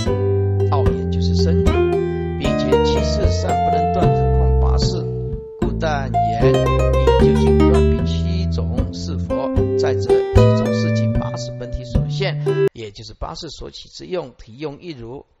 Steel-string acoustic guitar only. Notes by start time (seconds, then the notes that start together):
0.06 G2 B3 G4
0.60 G4
0.87 B3
1.39 G4
1.66 G2 F4
1.92 G4
2.44 D3 D#5
2.72 A#4
2.95 E3 D#5
3.22 F3 A4
3.49 F5
3.72 A4
4.02 F4 A4
4.82 C3
5.62 F4
6.14 F5
6.41 C3 C4 G4
6.54 D#5
6.66 C5
6.79 D#5
6.93 C5
7.07 A#4
7.20 C4 G4
7.35 A#4
7.47 G4
7.60 D#4
7.74 E4
7.99 G2
8.78 C4
9.30 C4
9.57 G2 G4
10.09 G4 A#4
10.36 B3 B4 D#5
10.65 D5
11.15 G2
11.95 B3
12.46 E4 G4